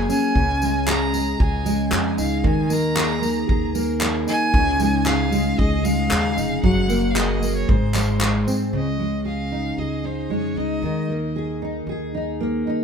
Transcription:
Already playing: F#3 A#3 G#4
0.09 C#4 G#5, tambourine
0.35 C#2 C#3, kick
0.62 G#3, tambourine
0.87 G#4 A#5, clap
1.14 G#3, tambourine
1.40 C#2 G#4 G#5, kick
1.65 G#3, tambourine
1.91 F2 G#4, clap
2.17 C#2 D#4 F5, tambourine
2.44 D#2 D#3 G#5, kick
2.70 A#3 A#5, tambourine
2.96 G#4, clap
3.22 A#3, tambourine
3.48 D#2 G#4, kick
3.75 A#3, tambourine
4.01 G#4, clap
4.27 D#4 G#5, tambourine
4.54 C#2 C#3, kick
4.80 G#3, tambourine
5.06 G#4 F5, clap
5.32 G#3, tambourine
5.58 C#2 G#4 D#5, kick
5.84 G#3 F5, tambourine
6.10 D#2 G#4, clap
6.37 F1 D#4, tambourine
6.63 F#1 F#3 F#5, kick
6.89 A#3, tambourine
7.11 F5
7.15 G#4 D#5, clap
7.42 A#3, tambourine
7.56 C#5
7.68 G#1 G#2 C5, kick
7.94 G#3, clap, tambourine
8.21 G#4, clap
8.47 C4, tambourine
8.73 C#2 C#3 D#5
9.00 G#3
9.25 G#4 F5
9.52 D#4
9.77 C#2 G#4 D#5
10.04 D#4 C5
10.29 F2 G#3 C#5
10.56 C#2 D#4 D#5
10.82 D#2 D#3
11.10 A#3
11.36 G#4
11.62 D#4
11.87 D#2 G#4
12.15 D#4
12.40 A#3
12.67 D#4

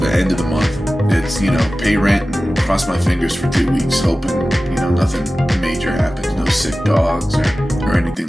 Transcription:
Already playing: B3 D#4 G#4
0.02 G#1 B4
0.14 D#5, kick
0.26 cross-stick
0.38 G#1 B4, open hi-hat
0.51 G#1
0.62 B4, kick, cross-stick, clap, low conga
0.75 G#1
0.87 D#4, open hi-hat, low conga
0.99 G#2, cross-stick
1.11 G#4, kick
1.24 B4, clap
1.36 G#1, cross-stick, open hi-hat
1.48 G#1 D#5, low conga
1.60 kick, clap
1.73 B4, cross-stick
1.84 G#1, open hi-hat
1.97 G#1 G#4
2.09 C4 F4 G4, kick
2.21 cross-stick
2.33 F1 G4, open hi-hat
2.46 F1
2.58 C5, kick, cross-stick, clap
2.70 F1
2.82 F5, open hi-hat
2.94 F2, cross-stick
3.06 C5, kick
3.19 G4
3.31 F1, cross-stick, open hi-hat
3.43 F1 F4, low conga
3.55 kick, clap
3.68 G4, cross-stick, low conga
3.80 F1, open hi-hat, low conga
3.92 F1 C5
4.04 F5, kick, cross-stick
4.28 F1 C5, open hi-hat
4.41 F1, cross-stick
4.53 C5, kick, clap, low conga
4.65 F1
4.77 G5, cross-stick, open hi-hat, low conga
4.90 F2
5.01 G4, kick
5.14 C5, cross-stick, clap
5.26 F1, open hi-hat
5.38 F1 F5, low conga
5.50 kick, cross-stick, clap
5.63 C5
5.75 F1, open hi-hat
5.87 F1 G4, cross-stick
5.99 B3 D#4 G#4, kick
6.23 G#1 G#4, cross-stick, open hi-hat
6.36 G#1
6.48 B4, kick, clap
6.60 G#1, cross-stick
6.72 D#5, open hi-hat
6.85 G#2
6.97 B4, kick, cross-stick
7.09 G#4
7.21 G#1, open hi-hat
7.33 G#1 D#4, cross-stick, low conga
7.45 kick, clap
7.58 G#4, low conga
7.70 G#1, cross-stick, open hi-hat, low conga
7.82 G#1 B4
7.94 F4 D#5, kick
8.07 cross-stick

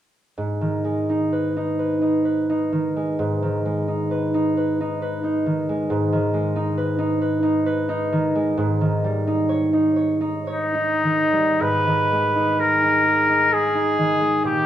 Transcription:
0.38 G#2
0.61 D#3
0.84 G#3
1.10 D#4
1.33 B4
1.57 D#4
1.79 B4
2.01 D#4
2.25 B4
2.50 D#4
2.72 D#3
2.96 G#3
3.19 G#2
3.42 D#3
3.65 G#3
3.88 D#4
4.11 B4
4.34 D#4
4.57 B4
4.81 D#4
5.02 B4
5.23 D#4
5.46 D#3
5.69 G#3
5.90 G#2
6.12 D#3
6.33 G#3
6.56 D#4
6.78 B4
6.99 D#4
7.21 B4
7.43 D#4
7.66 B4
7.89 D#4
8.12 D#3
8.35 G#3
8.57 G#2
8.81 D#3
9.04 G3
9.27 D#4
9.49 C#5
9.73 D#4
9.96 C#5
10.21 D#4
10.47 D#4 C#5
10.75 D#4
11.04 D#3
11.33 G3
11.60 G#2 B4
11.86 D#3
12.12 G#3
12.35 D#4
12.59 G#4 A#4
12.84 D#4
13.06 G#4
13.29 D#4
13.52 G#4
13.75 D#4
13.98 D#3
14.21 G#3
14.44 A#2 G4

